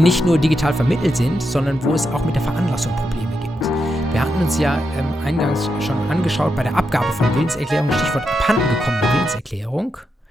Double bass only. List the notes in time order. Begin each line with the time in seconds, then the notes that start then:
0.04 B1
1.84 A#1
3.61 D#2
5.39 G#1
7.21 B1
7.89 F#1
8.56 B1
9.00 B1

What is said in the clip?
nicht nur digital vermittelt sind, sondern wo es auch mit der Veranlassung Probleme gibt. Wir hatten uns ja ähm, eingangs schon angeschaut bei der Abgabe von Willenserklärungen, Stichwort abhanden gekommene Willenserklärung,